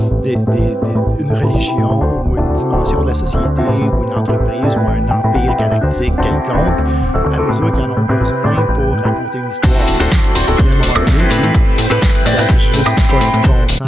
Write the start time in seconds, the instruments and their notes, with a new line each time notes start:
Already playing: clean electric guitar C4 G4 B4, string machine G5
0.11 analog synth bass A1
0.23 analog synth bass A2
0.35 analog synth bass A2
0.47 analog synth bass A2, clean electric guitar C4 G4 B4, grand piano C4 E4 G4 B4
0.58 analog synth bass A1
0.82 analog synth bass A2, clean electric guitar C4 G4 B4, grand piano C4 E4 G4 D5
0.95 analog synth bass A2, grand piano C4 E4 G4 B4
1.06 analog synth bass A1, muted clean electric guitar stroke
1.19 analog synth bass A2
1.30 analog synth bass A2
1.42 analog synth bass A2, grand piano C4 E4 G4 B4, muted clean electric guitar stroke
1.54 analog synth bass A1, muted clean electric guitar stroke
1.66 grand piano C4 E4 G4 B5, muted clean electric guitar stroke
1.78 analog synth bass A2
1.90 analog synth bass A2, muted clean electric guitar stroke
2.01 analog synth bass D2, clean electric guitar D4 F#4 C5, string machine C5 F#5 D6
2.14 analog synth bass D1
2.25 analog synth bass D1
2.37 analog synth bass D1, grand piano C4 E4 F#4 A4, clean electric guitar D4 F#4 D5
2.49 analog synth bass D2
2.72 analog synth bass D1, grand piano C4 E4 F#4 C5, clean electric guitar D4 F#4 A4
2.86 analog synth bass D1, grand piano C4 E4 F#4 A4
2.96 analog synth bass D2, muted clean electric guitar stroke
3.21 analog synth bass D1
3.33 analog synth bass D1, grand piano C4 E4 F#4 A4, muted clean electric guitar stroke
3.43 analog synth bass D2, muted clean electric guitar stroke
3.56 grand piano C4 E4 F#4 A4, muted clean electric guitar stroke
3.67 analog synth bass A2, clean electric guitar C4 G4 B4, string machine B4 G5
3.81 analog synth bass A2
3.92 analog synth bass A1
4.05 analog synth bass A2
4.16 analog synth bass A2
4.28 analog synth bass A2, clean electric guitar C4 G4 A4, grand piano C4 E4 G4 B4
4.39 analog synth bass A1
4.63 analog synth bass A2, clean electric guitar C4 G4 A4, grand piano C4 E4 G4 D5
4.76 analog synth bass A2, grand piano C4 E4 G4 B4
4.86 analog synth bass A1, muted clean electric guitar stroke
5.11 analog synth bass A2, clean electric guitar G5
5.23 analog synth bass A2, grand piano C4 E4 G4 B4, muted clean electric guitar stroke
5.34 analog synth bass A1, clean electric guitar F#5, muted clean electric guitar stroke
5.47 grand piano C4 E4 G4 B4, muted clean electric guitar stroke
5.59 analog synth bass A2, clean electric guitar E5
5.70 analog synth bass A2, muted clean electric guitar stroke
5.81 analog synth bass D2, string machine C4 F#5 D6, clean electric guitar D4 F#4 C5
5.96 analog synth bass D1
6.07 analog synth bass D1
6.18 analog synth bass D1, grand piano C4 E4 F#4 A4, clean electric guitar D4 F#4 C5
6.31 analog synth bass D2
6.53 analog synth bass D1, grand piano C4 E4 F#4 C5, clean electric guitar D4 F#4 B4
6.66 analog synth bass D1, grand piano C4 E4 F#4 A4
6.77 analog synth bass D2, muted clean electric guitar stroke
7.02 analog synth bass D1
7.14 analog synth bass D1, grand piano C4 E4 F#4 A4, muted clean electric guitar stroke
7.25 analog synth bass D2, muted clean electric guitar stroke
7.37 grand piano C4 E4 F#4 A4, muted clean electric guitar stroke
7.49 analog synth bass A2, clean electric guitar C4 G4 B4, string machine B4 G5
7.62 analog synth bass A2
7.73 analog synth bass A1
7.86 analog synth bass A2
7.97 analog synth bass A2
8.09 analog synth bass A2, clean electric guitar C4 G4 B4, grand piano C4 E4 G4 B4
8.21 analog synth bass A1
8.44 analog synth bass A2, grand piano C4 E4 G4 D5, clean electric guitar C4 G4 D5
8.57 analog synth bass A2, grand piano C4 E4 G4 B4
8.68 analog synth bass A1, muted clean electric guitar stroke
8.92 analog synth bass A2
9.04 analog synth bass A2, grand piano C4 E4 G4 B4, muted clean electric guitar stroke
9.63 analog synth bass D2, grand piano C4 E4 F#4 A4, clean electric guitar D4 F#4 A4 C5, string machine F#4 D5 C6, kick, closed hi-hat, crash
9.76 analog synth bass D1
9.87 analog synth bass D1, open hi-hat
10.00 analog synth bass D1, grand piano C4 E4 F#4 A4, clean electric guitar D4 F#4 A4 C5, closed hi-hat
10.11 analog synth bass D2, kick, snare, closed hi-hat
10.24 closed hi-hat
10.35 analog synth bass D1, grand piano C4 E4 F#4 C5, open hi-hat
10.47 analog synth bass D1, grand piano C4 E4 F#4 A4, closed hi-hat
10.58 analog synth bass D2, clean electric guitar D4 F#4 A4 C5, kick, closed hi-hat
10.72 analog synth bass D1, closed hi-hat
10.83 analog synth bass D1, open hi-hat
10.95 analog synth bass D1, grand piano C4 E4 F#4 A4, closed hi-hat, high woodblock
11.07 analog synth bass D2, kick, snare, closed hi-hat
11.19 grand piano C4 E4 G4 B4, clean electric guitar D4 F#4 A4 C5, closed hi-hat
11.29 analog synth bass A2, clean electric guitar C4 G4 A4 B4, string machine C4 B4 G5, open hi-hat
11.43 analog synth bass A2, closed hi-hat
11.54 analog synth bass A1, kick, closed hi-hat
11.67 analog synth bass A2
11.78 analog synth bass A2, open hi-hat
11.90 analog synth bass A2, clean electric guitar C4 G4 A4 B4, grand piano C4 E4 G4 B4, closed hi-hat
12.02 analog synth bass A1, kick, snare, closed hi-hat
12.15 closed hi-hat
12.25 analog synth bass A2, grand piano C4 E4 G4 D5, snare, open hi-hat
12.38 analog synth bass A2, grand piano C4 E4 G4 B4, open hi-hat
12.49 analog synth bass A1, clean electric guitar C4 G4 A4 B4, kick, closed hi-hat
12.62 analog synth bass A2, closed hi-hat
12.73 analog synth bass A2, open hi-hat
12.85 analog synth bass A2, grand piano C4 E4 G4 B4, closed hi-hat, high woodblock
12.97 analog synth bass A1, kick, snare, closed hi-hat
13.09 clean electric guitar C4 G4 A4 C5, grand piano C4 E4 G4 B5, closed hi-hat
13.21 analog synth bass A2, open hi-hat
13.33 analog synth bass A2, closed hi-hat
13.44 analog synth bass D2, clean electric guitar D4 F#4 A4 C5, string machine D4 C5 F#5, kick, closed hi-hat
13.57 analog synth bass D1
13.69 analog synth bass D1, open hi-hat